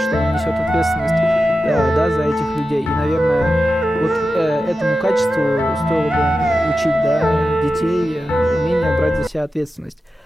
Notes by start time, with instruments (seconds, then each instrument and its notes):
Already playing: tanpura A2 E3 A3, bansuri C5
0.13 bansuri E5, tabla na, tabla ge
0.33 bansuri F#5
0.40 bansuri E5
0.47 tanpura A2
0.68 bansuri F#5, tabla tin, tabla ge
0.95 bansuri F#5
1.00 bansuri E5
1.05 tanpura E3
1.23 tabla te
1.36 tabla te
1.50 tabla ke
1.64 tanpura A3, tabla te
1.77 bansuri A4, tabla tin, tabla ge
2.24 tanpura A3
2.32 tabla na
2.83 tanpura A2, tabla na, tabla ge
3.15 bansuri B4
3.41 tanpura E3, bansuri C5, tabla tin, tabla ge
3.68 tabla na
3.83 bansuri A4
3.96 tabla te
4.01 tanpura A3
4.09 tabla te
4.22 tabla ke
4.37 tabla te
4.50 tabla tin
4.60 tanpura A3
4.78 bansuri C5 E5
5.04 bansuri B4, tabla na
5.19 tanpura A2
5.31 bansuri C5
5.58 bansuri E5, tabla na, tabla ge
5.78 tanpura E3
5.85 bansuri E5
6.12 bansuri F#5, tabla na, tabla ge
6.37 tanpura A3, bansuri E5
6.41 tabla ge
6.68 tabla te
6.82 tabla te
6.95 tanpura A3, tabla ke
7.09 tabla te
7.21 tanpura E3, bansuri A4, tabla tin, tabla ge
7.75 tabla te
7.80 tanpura A3
7.89 tabla te
8.03 tabla ke
8.16 tabla te
8.29 bansuri B4, tabla na, tabla ge
8.38 tanpura A3
8.56 tabla te
8.70 bansuri B4
8.82 bansuri C5, tabla tin, tabla ge
8.97 tanpura A2
9.24 bansuri B4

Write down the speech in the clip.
что он несет ответственность да, за этих людей. И, наверное, вот этому качеству стоило бы учить да, детей, умение брать за себя ответственность.